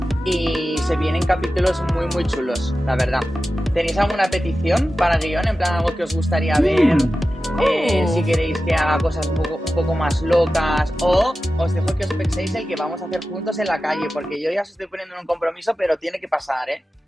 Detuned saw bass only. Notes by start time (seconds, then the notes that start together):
Already playing: G#1
0.77 C#2
0.99 E2
1.22 C#2
1.89 C#2
2.55 C#2
3.13 C#2
3.44 G#1
4.32 C#2
4.54 E2
4.77 C#2
4.90 G#1
5.43 E2
6.11 E2
6.69 E2
6.99 E1
7.88 E2
8.11 G#2
8.33 E2
9.00 D#2
9.67 D#2
10.25 D#2
10.54 D#1
11.43 D#2
11.65 F#2
12.10 F#2